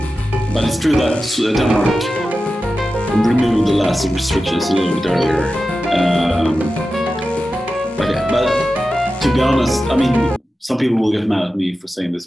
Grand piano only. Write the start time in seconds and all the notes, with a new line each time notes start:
0.48 F3 C4 D#4
0.93 C#4 D#4 F#4
1.54 D#4 F#4 G#4
1.69 D#4 F#4 G#4
1.85 D#4 F#4 G#4
2.16 F3 F4 F5
2.32 G#3 G#4 C5
2.62 F3 F4 F5
2.94 G#3 G#4 C5
3.24 F3 F4 F5
3.54 A#3 A#4 D5
3.84 E3 E4 E5
4.15 E3 E4 E5
4.46 G#3 G#4 C5
4.62 F3 F4 F5
4.77 G#3 G#4 C5
5.07 F3 F4 F5
5.38 G#3 G#4 C5
5.69 F3 F4 F5
6.00 G#3 G#4 A#4
6.30 F3 F4 F5
6.60 F3 F4 F5
6.91 A#3 A#4 C#5
7.06 F#3 F#4 F#5
7.22 A#3 A#4 C#5
7.52 F#3 F#4 F#5
7.84 A#3 A#4 C#5
8.15 F#3 F#4 F#5
8.45 A3 A4 C#5
8.76 F#3 F#4 F#5
9.07 F#3 F#4 F#5
9.38 G#3 G#4 C5
9.54 F3 F4 F5
9.68 G#3 G#4 C5
10.00 F3 F4 F5
10.30 G#3 G#4 C5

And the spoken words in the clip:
but it's true that Denmark removed the last restrictions a little bit earlier. Um, like, but to be honest, I mean, some people will get mad at me for saying this,